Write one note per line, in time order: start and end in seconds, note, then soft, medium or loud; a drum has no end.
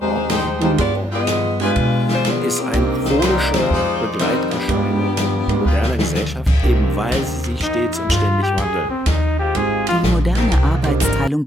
0.00 0.75 D#2 medium
0.00 0.27 G#3 medium
0.00 0.58 G#3 medium
0.00 0.27 A#3 medium
0.00 0.27 C4 medium
0.00 0.27 D#4 medium
0.00 0.58 D#4 medium
0.00 0.28 G4 medium
0.00 0.58 G4 medium
0.00 0.58 C5 loud
0.30 0.79 D#4 medium
0.30 0.79 G#4 medium
0.30 0.79 C5 medium
0.30 0.79 G5 loud
0.30 snare medium
0.30 hi-hat pedal medium
0.30 ride medium
0.61 0.77 G#3 medium
0.61 0.70 G#3 medium
0.61 0.77 B3 medium
0.61 0.77 D4 medium
0.61 0.70 D#4 medium
0.61 0.77 F4 medium
0.61 0.77 G4 medium
0.61 0.71 G4 medium
0.61 0.70 C5 medium
0.61 ride soft
0.78 1.72 G2 medium
0.78 0.94 B3 medium
0.78 0.94 F4 medium
0.78 0.93 G#4 medium
0.78 0.94 D5 loud
0.78 kick soft
0.78 ride medium
1.10 1.57 B3 medium
1.10 1.22 F4 medium
1.10 1.57 F4 medium
1.10 1.22 G#4 medium
1.10 1.57 G#4 medium
1.10 1.22 B4 medium
1.10 1.57 D#5 medium
1.10 1.22 G5 medium
1.27 snare medium
1.27 hi-hat pedal medium
1.27 ride medium
1.60 2.22 G#3 medium
1.60 2.06 G#3 medium
1.60 2.22 B3 medium
1.60 2.22 D4 medium
1.60 2.06 D4 medium
1.60 1.71 F4 medium
1.60 2.22 F4 medium
1.60 2.06 F4 medium
1.60 2.22 G4 medium
1.60 1.71 G#4 medium
1.60 1.71 B4 medium
1.60 2.06 B4 medium
1.60 1.71 G#5 medium
1.60 ride soft
1.76 2.69 B2 medium
1.76 kick soft
1.76 ride medium
2.09 2.27 G#3 medium
2.09 2.27 D4 medium
2.09 2.26 F4 medium
2.09 2.26 C5 medium
2.09 snare medium
2.25 2.58 F4 medium
2.25 2.59 G#4 medium
2.25 2.59 D5 medium
2.25 snare medium
2.25 hi-hat pedal medium
2.25 ride medium
2.29 2.59 B3 medium
2.56 3.07 D#3 medium
2.56 3.07 A#3 medium
2.56 3.07 C4 medium
2.56 3.07 G4 medium
2.56 ride soft
2.73 3.50 C2 medium
2.73 3.71 A#3 medium
2.73 3.71 C4 medium
2.73 3.71 D4 medium
2.73 3.71 D#4 medium
2.73 3.71 G4 medium
2.73 kick soft
2.73 ride medium
3.05 3.19 A#3 medium
3.05 3.19 D#4 medium
3.05 3.19 G4 medium
3.05 3.18 C5 medium
3.05 snare medium
3.19 3.44 D#4 medium
3.19 3.44 A#4 medium
3.19 3.23 C5 medium
3.19 3.44 C5 medium
3.19 3.44 G5 medium
3.19 snare medium
3.19 hi-hat pedal medium
3.19 ride medium
3.25 3.55 A#3 medium
3.25 3.56 D#4 medium
3.25 3.56 G4 medium
3.25 3.56 D5 medium
3.54 3.69 D#2 medium
3.54 4.05 G#3 medium
3.54 4.05 D#4 medium
3.54 4.04 F4 medium
3.54 4.04 C5 medium
3.54 snare medium
3.54 ride medium
3.70 4.64 F2 medium
3.70 4.45 D#4 medium
3.70 4.45 G#4 medium
3.70 4.45 C5 medium
3.70 4.45 D5 loud
4.19 4.50 G3 medium
4.19 4.50 C4 medium
4.19 4.50 D#4 medium
4.19 4.50 A#4 medium
4.19 snare medium
4.19 hi-hat pedal medium
4.19 ride medium
4.51 6.11 F3 medium
4.51 6.11 B3 medium
4.51 6.11 D4 medium
4.51 6.11 G4 medium
4.51 snare soft
4.51 ride soft
4.68 5.45 G2 medium
4.68 4.97 G#3 medium
4.68 4.97 B3 medium
4.68 4.97 D4 medium
4.68 4.97 F4 medium
4.68 4.98 G4 medium
4.68 kick soft
4.68 ride medium
5.17 snare medium
5.17 hi-hat pedal medium
5.17 ride medium
5.47 5.64 G#2 medium
5.47 5.64 G#3 medium
5.47 5.64 B3 medium
5.47 5.64 D4 medium
5.47 5.64 F4 medium
5.47 5.64 G4 medium
5.47 ride soft
5.65 6.42 D2 medium
5.65 5.87 F4 medium
5.65 5.87 G#4 medium
5.65 5.87 B4 medium
5.65 5.87 G5 medium
5.83 snare medium
5.99 snare medium
6.15 snare medium
6.15 hi-hat pedal medium
6.46 6.62 C#2 medium
6.46 kick medium
6.46 crash medium
6.62 7.10 C2 medium
6.62 7.99 D#3 medium
6.62 7.99 A#3 medium
6.62 7.98 C4 medium
6.62 7.99 C4 medium
6.62 7.99 D4 medium
6.62 7.99 D#4 medium
6.62 7.98 G4 medium
6.62 7.99 G4 medium
6.62 kick soft
7.11 7.59 D#2 medium
7.11 kick soft
7.11 snare medium
7.11 hi-hat pedal medium
7.11 ride medium
7.44 ride soft
7.60 8.07 F2 medium
7.60 7.96 D#4 medium
7.60 kick soft
7.60 ride medium
7.93 8.13 E4 medium
7.93 ride soft
8.09 8.56 G2 medium
8.09 8.42 F4 medium
8.09 kick soft
8.09 snare medium
8.09 hi-hat pedal medium
8.09 ride medium
8.42 8.61 G4 medium
8.57 8.87 F2 medium
8.57 8.89 G#4 medium
8.57 kick soft
8.57 ride medium
8.88 9.09 C4 medium
8.88 muted upright bass stroke soft
9.06 9.53 D#2 medium
9.06 9.39 D#4 medium
9.06 kick soft
9.06 snare medium
9.06 hi-hat pedal medium
9.06 ride medium
9.38 10.00 D#3 medium
9.38 10.00 G#3 medium
9.38 10.00 C4 medium
9.38 10.00 F4 loud
9.38 9.58 G4 medium
9.55 10.02 G#1 medium
9.55 10.29 G#3 medium
9.55 10.29 C4 soft
9.55 10.29 D#4 medium
9.55 10.29 F4 soft
9.55 10.29 G4 medium
9.55 9.88 G#4 loud
9.55 kick soft
9.55 ride medium
9.87 9.98 F4 medium
9.87 ride medium
10.03 10.50 A#1 medium
10.03 kick soft
10.03 snare medium
10.03 hi-hat pedal medium
10.35 10.97 D#3 loud
10.35 10.97 A#3 medium
10.35 10.97 C4 medium
10.35 10.97 G4 loud
10.35 snare medium
10.35 ride soft
10.52 10.99 C2 medium
10.52 kick soft
10.52 ride medium
10.84 11.28 A#3 medium
10.84 11.28 C4 medium
10.84 11.28 D4 medium
10.84 11.28 D#4 medium
10.84 11.28 G4 medium
10.84 ride soft
11.00 11.28 G#1 medium
11.00 11.28 A#4 medium
11.00 kick soft
11.00 snare medium
11.00 hi-hat pedal medium
11.00 ride medium